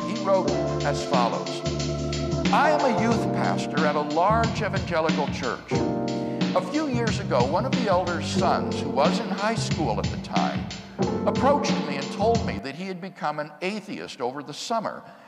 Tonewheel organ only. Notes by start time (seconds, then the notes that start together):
Already playing: C3 A#3 D#4 D5
0.46 D3 C4 F4 E5